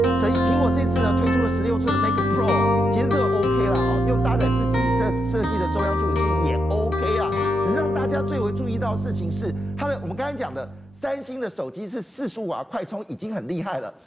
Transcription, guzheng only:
\new Staff \with { instrumentName = "Guzheng" } { \time 11/8 \key g \minor \tempo 4 = 86 c'8 f'4 c'8 a'4 d'8 g'8 bes4 g'8 | c'8 f'4 c'8 bes'4 ees'8 g'8 bes4 g'8 | <g bes d' g'>1~ <g bes d' g'>4. | }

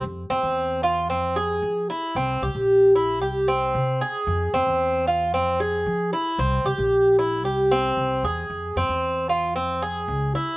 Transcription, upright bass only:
\new Staff \with { instrumentName = "Upright bass" } { \clef bass \time 4/4 \key f \minor \tempo 4 = 114 f,8 f,16 e,4~ e,16 f,4 f8 r8 | c,8 c,16 bes,,4~ bes,,16 c,4 c8 r8 | f,8 f,16 e,4~ e,16 f,4 f8 r8 | c,8 c,16 bes,,4~ bes,,16 c,4 c,8 e,8 |
f,8 f,16 e,4~ e,16 f,4 des,8 r8 | }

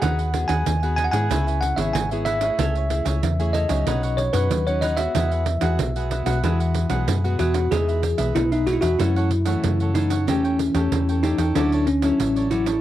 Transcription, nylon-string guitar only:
\new Staff \with { instrumentName = "Nylon-string guitar" } { \time 4/4 \key e \major \tempo 4 = 94 << { <b fis' gis'>8 <b fis' gis'>8 r16 <b fis' gis'>8 <b e' gis'>4 <b e' gis'>8 <b e' gis'>8 <a e' gis'>16~ | <a e' gis'>8 <a e' gis'>8 r16 <a e' gis'>8 <fis cis' dis'>4 <fis cis' dis'>8 <fis cis' dis'>8 <gis b fis'>16~ | <gis b fis'>8 r16 <gis b fis'>8 <gis b fis'>8 <gis b fis'>16 <gis b fis'>8. <gis b fis'>8 <gis b fis'>8. | <gis b dis'>8 r16 <gis b>8. <gis b dis'>16 r16 <e a cis'>8 r16 <e a cis'>8. <e a cis'>16 r16 |
<a cis' g'>8. <a cis' g'>8. <a cis' g'>16 r16 <fis cis' e'>8 r16 <fis cis' e'>8. <fis cis' e'>16 r16 | } \\ { dis4 dis4 cis4 gis,4 | cis4 cis4 b,4 fis4 | e4 b,4 e4 b,4 | e4 b,4 fis,4 cis4 |
e4 e4 d4 a,4 | } >> }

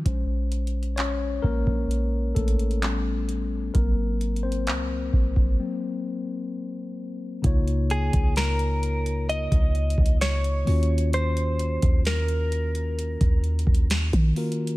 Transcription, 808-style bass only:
\new Staff \with { instrumentName = "808-style bass" } { \clef bass \time 4/4 \key des \major \tempo 4 = 65 bes,,4. bes,,16 bes,,8. a,,4. | aes,,4 c,8 aes,,16 aes,,16 r2 | des,8. des,4. des,8 des,8. ees,8~ | ees,8. ees,4. ees,8 ees,8 ees8. | }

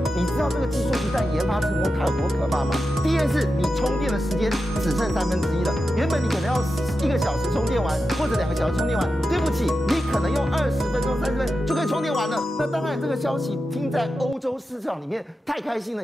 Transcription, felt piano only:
\new Staff \with { instrumentName = "Felt piano" } { \time 4/4 \key cis \dorian \tempo 4 = 134 b'8 gis'8 ais'8 cis''8 r8 dis''8 b'8 dis''8 | ais'8 gis'8 ais'8 b'4. b'8 cis''8 | b'8 gis'8 ais'8 b'8 r8 b'4. | ais'8 gis'8 ais'8 b'4. b'8 cis''8 |
b'8 gis'8 ais'8 cis''8 r8 dis''8 b'8 dis''8 | ais'8 gis'8 ais'8 b'4. b'8 cis''8 | b'8 gis'8 ais'8 b'8 r8 b'4. | ais'8 gis'8 ais'8 b'4. b'8 cis''8 | }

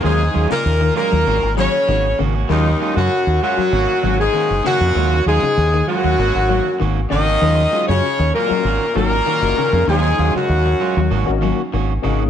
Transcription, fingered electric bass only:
\new Staff \with { instrumentName = "Fingered electric bass" } { \clef bass \time 4/4 \key ees \minor \tempo 4 = 98 ees,8 ees,16 r16 ees,8 r16 ees,16 aes,,16 aes,,8 r16 aes,,8 aes,,8 | ees,8 r16 ges,16 r16 ees,16 r8 aes,,16 r16 aes,,8 r16 ges,,16 r16 f,16 | ees,8 ees,16 r16 ees,8 r16 ees,16 aes,,16 aes,,8 r16 aes,,8 aes,,8 | ees,8 r16 ges,16 r16 ees,16 r8 aes,,16 r16 aes,,8 r16 ges,,16 r16 f,16 |
ees,8 ees,16 r16 ees,8 r16 ees,16 aes,,16 aes,,8 r16 aes,,8 aes,,8 | }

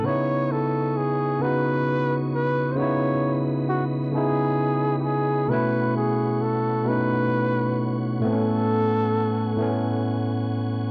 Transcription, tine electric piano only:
\new Staff \with { instrumentName = "Tine electric piano" } { \time 6/8 \key cis \minor \tempo 4. = 44 <cis b dis' e'>4. <cis b dis' fis'>4. | <cis b dis' e'>4. <cis b dis' e'>4. | <b, a cis' e'>4. <b, a cis' dis'>4. | <a, a b bis cis'>4. <a, a b cis'>4. | }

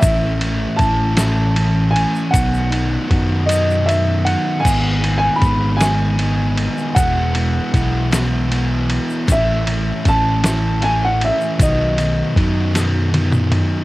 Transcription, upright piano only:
\new Staff \with { instrumentName = "Upright piano" } { \time 6/8 \key a \lydian \tempo 4. = 52 e''4 a''4. gis''8 | fis''4. dis''8 e''8 fis''8 | gis''8. gis''16 b''8 gis''4. | fis''4. r4. |
e''4 a''4 gis''16 fis''16 e''8 | dis''2~ dis''8 r8 | }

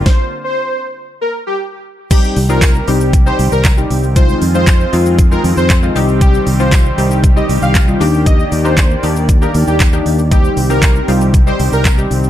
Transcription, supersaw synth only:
\new Staff \with { instrumentName = "Supersaw synth" } { \time 4/4 \key c \minor \tempo 4 = 117 c''8 r16 c''8. r8. bes'16 r16 g'16 r4 | g'8 r16 bes'8. r8. c''16 r16 bes'8 r8. | c''8 r16 c''8. r8. bes'16 r16 c''8 r8. | g'8 r16 c''8. r8. ees''16 r16 f''8 r8. |
ees''8 r16 c''8. r8. bes'16 r16 g'16 r4 | g'8 r16 bes'8. r8. c''16 r16 bes'8 r8. | }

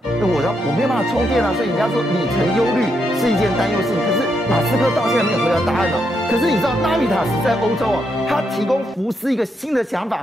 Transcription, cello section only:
\new Staff \with { instrumentName = "Cello section" } { \clef bass \time 6/8 \key bes \major \tempo 4. = 108 bes,4. bes,4. | d4. d4. | c4. c4. | bes,4. bes,4. |
\key f \major bes,4. bes,4. | f,4. f,4. | a,4. bes,4. | c2~ c8 r8 | }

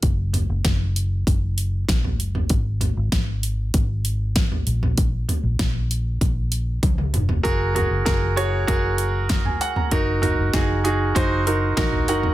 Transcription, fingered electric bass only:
\new Staff \with { instrumentName = "Fingered electric bass" } { \clef bass \time 4/4 \key ges \lydian \tempo 4 = 97 ges,,8. ges,,16 ges,,4 ges,,4 bes,,8 ges,,8 | aes,,8. aes,,16 aes,,4 aes,,4. bes,,8~ | bes,,8 r16 bes,,16 bes,,4 bes,,4 des,8 f,,8 | ges,,8. ges,,16 ges,,4 ges,,4. r8 |
ges,,8. ges,,16 ges,,4 ges,,4 bes,,8 ges,,8 | }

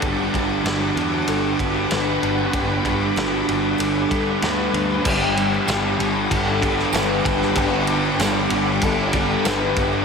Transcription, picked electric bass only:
\new Staff \with { instrumentName = "Picked electric bass" } { \clef bass \time 4/4 \key g \lydian \tempo 4 = 96 g,,8 g,,8 g,,8 e,8 g,,8 g,,8 g,,8 g,,8 | g,,8 g,,8 g,,8 g,,8 g,,8 g,8 d,8 d,8 | g,,4 g,,8 g,,8 g,,4 g,,8 g,,8 | g,,4 g,,8 g,,8 g,,4 g,,8 g,,8 | }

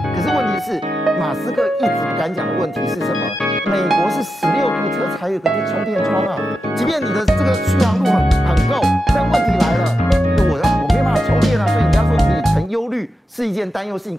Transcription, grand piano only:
\new Staff \with { instrumentName = "Grand piano" } { \time 7/8 \key fis \major \tempo 4 = 116 aes''8 fis''4. dis''4 cis''8 | eis''2 r4. | r8 gis''4 gis''4. r8 | e''4 cis''2 r8 |
dis''4. fis''4. gis''8 | gis''8 eis''4. cis''4 gis''8 | eis''8 dis''4 eis''4 eis''8 gis''8 | }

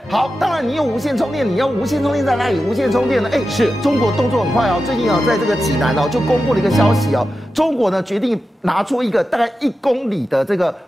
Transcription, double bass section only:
\new Staff \with { instrumentName = "Double bass section" } { \clef bass \time 3/4 \key aes \major \tempo 4 = 107 aes,,4 aes,,4 aes,,4 | g,,4 g,,4 g,,4 | aes,,4 aes,,4 c,4 | ees,4 ees,4 ees,4 |
aes,,8 r2 r8 | }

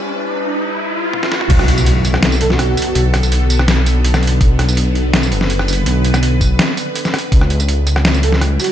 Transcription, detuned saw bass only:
\new Staff \with { instrumentName = "Detuned saw bass" } { \clef bass \time 4/4 \key b \minor \tempo 4 = 165 r1 | b,,2.~ b,,8 r8 | b,,8. b,,4~ b,,16 b,,2 | b,,8. b,,4.~ b,,16 fis,,4. |
b,,8. b,,4~ b,,16 r2 | cis,2.~ cis,8 r8 | }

